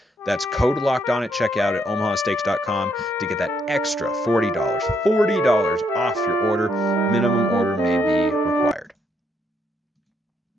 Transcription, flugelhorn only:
0, 0, Header, 1, 2, 480
1, 0, Start_track
1, 0, Tempo, 553506
1, 183, Time_signature, 3, 2, 24, 8
1, 1140, Tempo, 538117
1, 7739, End_track
2, 0, Start_track
2, 0, Title_t, "Flugelhorn"
2, 0, Program_c, 0, 56
2, 3064, Note_on_c, 0, 62, 84
2, 3751, Note_off_c, 0, 62, 0
2, 3785, Note_on_c, 0, 65, 77
2, 4020, Note_off_c, 0, 65, 0
2, 4025, Note_on_c, 0, 67, 86
2, 4260, Note_off_c, 0, 67, 0
2, 4265, Note_on_c, 0, 70, 77
2, 4373, Note_off_c, 0, 70, 0
2, 4503, Note_on_c, 0, 69, 89
2, 5216, Note_on_c, 0, 67, 80
2, 5229, Note_off_c, 0, 69, 0
2, 5448, Note_off_c, 0, 67, 0
2, 5453, Note_on_c, 0, 65, 93
2, 5926, Note_off_c, 0, 65, 0
2, 5931, Note_on_c, 0, 62, 77
2, 6167, Note_off_c, 0, 62, 0
2, 6172, Note_on_c, 0, 63, 74
2, 6282, Note_off_c, 0, 63, 0
2, 6413, Note_on_c, 0, 65, 77
2, 6653, Note_off_c, 0, 65, 0
2, 6659, Note_on_c, 0, 67, 69
2, 6891, Note_off_c, 0, 67, 0
2, 6896, Note_on_c, 0, 69, 80
2, 7367, Note_off_c, 0, 69, 0
2, 7382, Note_on_c, 0, 69, 73
2, 7490, Note_off_c, 0, 69, 0
2, 7624, Note_on_c, 0, 66, 71
2, 7733, Note_off_c, 0, 66, 0
2, 7739, End_track
0, 0, End_of_file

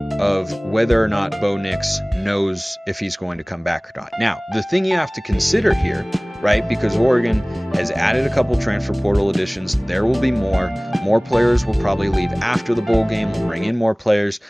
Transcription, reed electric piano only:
0, 0, Header, 1, 2, 480
1, 0, Start_track
1, 0, Key_signature, -1, "major"
1, 0, Tempo, 802139
1, 1267, Time_signature, 4, 2, 24, 8
1, 8197, End_track
2, 0, Start_track
2, 0, Title_t, "Reed electric piano"
2, 0, Program_c, 0, 4
2, 0, Control_c, 0, 64, 127
2, 0, Note_on_c, 0, 50, 61
2, 0, Note_on_c, 0, 62, 49
2, 0, Note_on_c, 0, 65, 54
2, 0, Note_on_c, 0, 69, 63
2, 0, Note_on_c, 0, 72, 74
2, 151, Note_off_c, 0, 50, 0
2, 154, Note_off_c, 0, 62, 0
2, 158, Note_off_c, 0, 65, 0
2, 161, Note_off_c, 0, 69, 0
2, 293, Note_on_c, 0, 50, 60
2, 301, Note_on_c, 0, 62, 61
2, 307, Note_on_c, 0, 65, 59
2, 313, Note_off_c, 0, 72, 0
2, 313, Note_on_c, 0, 72, 76
2, 957, Note_off_c, 0, 50, 0
2, 961, Note_off_c, 0, 62, 0
2, 965, Note_off_c, 0, 65, 0
2, 968, Note_off_c, 0, 72, 0
2, 1274, Control_c, 0, 64, 0
2, 3178, Note_on_c, 0, 53, 65
2, 3182, Note_on_c, 0, 64, 53
2, 3189, Note_on_c, 0, 67, 60
2, 3195, Note_on_c, 0, 69, 77
2, 3299, Control_c, 0, 64, 127
2, 3839, Note_off_c, 0, 53, 0
2, 3841, Note_off_c, 0, 64, 0
2, 3845, Note_off_c, 0, 67, 0
2, 3848, Note_off_c, 0, 69, 0
2, 4132, Note_on_c, 0, 53, 72
2, 4139, Note_on_c, 0, 64, 60
2, 4145, Note_on_c, 0, 67, 65
2, 4151, Note_on_c, 0, 69, 84
2, 4796, Note_off_c, 0, 53, 0
2, 4799, Note_off_c, 0, 64, 0
2, 4802, Note_off_c, 0, 67, 0
2, 4805, Note_off_c, 0, 69, 0
2, 5095, Note_on_c, 0, 48, 70
2, 5102, Note_on_c, 0, 58, 61
2, 5109, Note_on_c, 0, 64, 64
2, 5112, Control_c, 0, 64, 0
2, 5116, Note_on_c, 0, 74, 74
2, 5210, Control_c, 0, 64, 127
2, 5756, Note_off_c, 0, 48, 0
2, 5760, Note_off_c, 0, 58, 0
2, 5763, Note_off_c, 0, 64, 0
2, 5766, Note_off_c, 0, 74, 0
2, 6051, Note_on_c, 0, 48, 85
2, 6058, Note_on_c, 0, 58, 82
2, 6065, Note_on_c, 0, 52, 83
2, 6072, Note_on_c, 0, 74, 93
2, 6713, Note_off_c, 0, 48, 0
2, 6717, Note_off_c, 0, 58, 0
2, 6720, Note_off_c, 0, 52, 0
2, 6724, Note_off_c, 0, 74, 0
2, 7010, Note_on_c, 0, 53, 69
2, 7018, Note_on_c, 0, 64, 60
2, 7024, Note_on_c, 0, 67, 68
2, 7029, Control_c, 0, 64, 0
2, 7030, Note_on_c, 0, 69, 70
2, 7118, Control_c, 0, 64, 127
2, 7672, Note_off_c, 0, 53, 0
2, 7677, Note_off_c, 0, 64, 0
2, 7679, Note_off_c, 0, 67, 0
2, 7682, Note_off_c, 0, 69, 0
2, 7966, Note_on_c, 0, 53, 72
2, 7974, Note_on_c, 0, 64, 70
2, 7981, Note_on_c, 0, 67, 73
2, 7987, Note_on_c, 0, 69, 81
2, 8197, Note_off_c, 0, 53, 0
2, 8197, Note_off_c, 0, 64, 0
2, 8197, Note_off_c, 0, 67, 0
2, 8197, Note_off_c, 0, 69, 0
2, 8197, End_track
0, 0, End_of_file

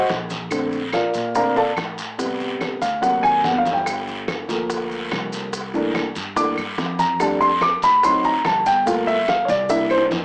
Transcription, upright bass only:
0, 0, Header, 1, 2, 480
1, 0, Start_track
1, 0, Tempo, 417246
1, 591, Time_signature, 4, 2, 24, 8
1, 11787, End_track
2, 0, Start_track
2, 0, Title_t, "Upright bass"
2, 0, Program_c, 0, 32
2, 114, Note_on_c, 0, 34, 96
2, 1247, Note_off_c, 0, 34, 0
2, 1315, Note_on_c, 0, 46, 81
2, 1992, Note_off_c, 0, 46, 0
2, 2033, Note_on_c, 0, 45, 84
2, 3169, Note_off_c, 0, 45, 0
2, 3238, Note_on_c, 0, 38, 89
2, 3687, Note_off_c, 0, 38, 0
2, 3723, Note_on_c, 0, 32, 69
2, 3947, Note_off_c, 0, 32, 0
2, 3956, Note_on_c, 0, 31, 89
2, 5091, Note_off_c, 0, 31, 0
2, 5162, Note_on_c, 0, 38, 95
2, 5838, Note_off_c, 0, 38, 0
2, 5882, Note_on_c, 0, 36, 86
2, 7013, Note_off_c, 0, 36, 0
2, 7085, Note_on_c, 0, 43, 90
2, 7531, Note_off_c, 0, 43, 0
2, 7563, Note_on_c, 0, 43, 70
2, 7787, Note_off_c, 0, 43, 0
2, 7798, Note_on_c, 0, 41, 90
2, 8928, Note_off_c, 0, 41, 0
2, 9002, Note_on_c, 0, 38, 91
2, 9673, Note_off_c, 0, 38, 0
2, 9718, Note_on_c, 0, 31, 93
2, 10845, Note_off_c, 0, 31, 0
2, 10912, Note_on_c, 0, 36, 99
2, 11585, Note_off_c, 0, 36, 0
2, 11634, Note_on_c, 0, 41, 90
2, 11787, Note_off_c, 0, 41, 0
2, 11787, End_track
0, 0, End_of_file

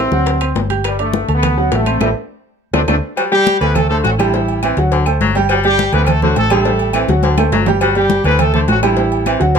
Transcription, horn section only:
0, 0, Header, 1, 2, 480
1, 0, Start_track
1, 0, Tempo, 290276
1, 1404, Time_signature, 4, 2, 24, 8
1, 15846, End_track
2, 0, Start_track
2, 0, Title_t, "Horn section"
2, 0, Program_c, 0, 61
2, 5260, Note_on_c, 0, 66, 92
2, 5265, Note_on_c, 0, 54, 70
2, 5366, Note_off_c, 0, 66, 0
2, 5370, Note_off_c, 0, 54, 0
2, 5494, Note_on_c, 0, 67, 126
2, 5511, Note_on_c, 0, 55, 96
2, 5940, Note_off_c, 0, 67, 0
2, 5950, Note_off_c, 0, 55, 0
2, 5961, Note_on_c, 0, 71, 111
2, 5994, Note_on_c, 0, 59, 84
2, 6190, Note_off_c, 0, 71, 0
2, 6208, Note_off_c, 0, 59, 0
2, 6210, Note_on_c, 0, 69, 103
2, 6240, Note_on_c, 0, 57, 77
2, 6429, Note_off_c, 0, 69, 0
2, 6449, Note_on_c, 0, 69, 101
2, 6467, Note_off_c, 0, 57, 0
2, 6490, Note_on_c, 0, 57, 75
2, 6558, Note_off_c, 0, 69, 0
2, 6589, Note_off_c, 0, 57, 0
2, 6684, Note_on_c, 0, 66, 97
2, 6724, Note_on_c, 0, 54, 73
2, 6794, Note_off_c, 0, 66, 0
2, 6825, Note_off_c, 0, 54, 0
2, 6927, Note_on_c, 0, 64, 85
2, 6961, Note_on_c, 0, 52, 68
2, 7823, Note_off_c, 0, 64, 0
2, 7840, Note_off_c, 0, 52, 0
2, 9107, Note_on_c, 0, 66, 88
2, 9117, Note_on_c, 0, 54, 73
2, 9211, Note_off_c, 0, 66, 0
2, 9218, Note_off_c, 0, 54, 0
2, 9342, Note_on_c, 0, 67, 120
2, 9349, Note_on_c, 0, 55, 96
2, 9781, Note_off_c, 0, 67, 0
2, 9786, Note_off_c, 0, 55, 0
2, 9825, Note_on_c, 0, 59, 95
2, 9825, Note_on_c, 0, 71, 109
2, 9971, Note_off_c, 0, 71, 0
2, 9991, Note_on_c, 0, 71, 74
2, 9996, Note_off_c, 0, 59, 0
2, 10049, Note_off_c, 0, 71, 0
2, 10062, Note_on_c, 0, 69, 97
2, 10065, Note_on_c, 0, 57, 84
2, 10294, Note_off_c, 0, 69, 0
2, 10296, Note_off_c, 0, 57, 0
2, 10309, Note_on_c, 0, 66, 88
2, 10310, Note_on_c, 0, 54, 71
2, 10521, Note_off_c, 0, 66, 0
2, 10522, Note_off_c, 0, 54, 0
2, 10556, Note_on_c, 0, 69, 107
2, 10558, Note_on_c, 0, 57, 80
2, 10765, Note_off_c, 0, 69, 0
2, 10766, Note_off_c, 0, 57, 0
2, 10808, Note_on_c, 0, 69, 94
2, 10810, Note_on_c, 0, 57, 77
2, 11679, Note_off_c, 0, 69, 0
2, 11680, Note_off_c, 0, 57, 0
2, 12929, Note_on_c, 0, 66, 92
2, 12947, Note_on_c, 0, 54, 74
2, 13148, Note_off_c, 0, 66, 0
2, 13158, Note_off_c, 0, 54, 0
2, 13174, Note_on_c, 0, 67, 110
2, 13181, Note_on_c, 0, 55, 93
2, 13613, Note_off_c, 0, 67, 0
2, 13617, Note_off_c, 0, 55, 0
2, 13654, Note_on_c, 0, 71, 116
2, 13664, Note_on_c, 0, 59, 83
2, 13870, Note_off_c, 0, 71, 0
2, 13875, Note_off_c, 0, 59, 0
2, 13891, Note_on_c, 0, 69, 104
2, 13903, Note_on_c, 0, 57, 75
2, 14103, Note_off_c, 0, 69, 0
2, 14114, Note_off_c, 0, 57, 0
2, 14122, Note_on_c, 0, 69, 99
2, 14134, Note_on_c, 0, 57, 78
2, 14230, Note_off_c, 0, 69, 0
2, 14238, Note_off_c, 0, 57, 0
2, 14373, Note_on_c, 0, 66, 108
2, 14380, Note_on_c, 0, 54, 75
2, 14589, Note_off_c, 0, 66, 0
2, 14593, Note_off_c, 0, 54, 0
2, 14599, Note_on_c, 0, 64, 83
2, 14604, Note_on_c, 0, 52, 71
2, 15492, Note_off_c, 0, 64, 0
2, 15495, Note_off_c, 0, 52, 0
2, 15846, End_track
0, 0, End_of_file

